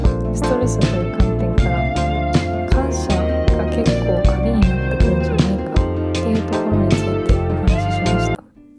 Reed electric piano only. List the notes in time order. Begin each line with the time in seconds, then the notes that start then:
0.04 D4 F4 A4 C5
0.42 D4 F4 A4 C5
1.95 D4 F4 A4 C5
2.71 F4 F#4 A#4 C5
3.46 F4 F#4 A#4 C5
5.00 F4 F#4 A#4 B4
5.09 C5
5.75 D#4 G4 A4 C5
6.52 D#4 G4 A4 C5
8.04 D#4 G4 A4 C5